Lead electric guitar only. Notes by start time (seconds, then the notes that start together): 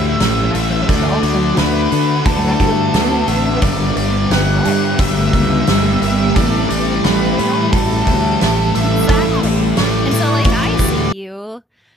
Already playing: E5
0.55 E5
0.89 D5
1.23 D5
1.58 B4
2.26 A4
3.28 E5
3.62 D5
3.97 D5
4.31 F#5
5.00 E5
6.02 E5
6.36 D5
6.70 D5
7.04 B4
7.72 A4
8.75 E5
9.78 D5
10.27 C#5
10.45 D5